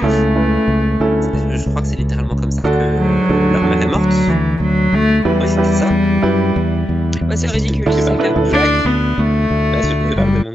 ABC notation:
X:1
M:4/4
L:1/16
Q:1/4=92
K:D
V:1 name="Upright piano"
[CEA]2 [CEB]4 [CEA]6- [CEA] z3 | [DFA]4 [DFA]2 [DFA]6- [DFA] z3 | [EGB]2 [EGB]4 [EGB]6- [EGB] z3 | [DEA]2 [DEB] [DEA]6- [DEA] z6 |]
V:2 name="Upright piano" clef=bass
C,6 z8 z2 | D,6 z8 z2 | E,6 z8 z2 | D,6 z8 z2 |]
V:3 name="Cello" clef=bass
A,8 z8 | z2 F,6 F,2 E,2 F,2 A,2 | G,12 z4 | z4 D2 B,2 A,6 G,2 |]
V:4 name="Fingered electric bass" clef=bass
C,,4 C,,2 D,,2 C,,2 C,,2 C,,2 C,,2 | D,,4 D,,2 E,,2 D,,2 D,,2 D,,2 D,,2 | E,,4 E,,2 F,,2 E,,2 E,,2 E,,2 C,,2 | D,,2 z D,, D,,2 D,,2 D,,2 D,,2 D,,2 F,,,2 |]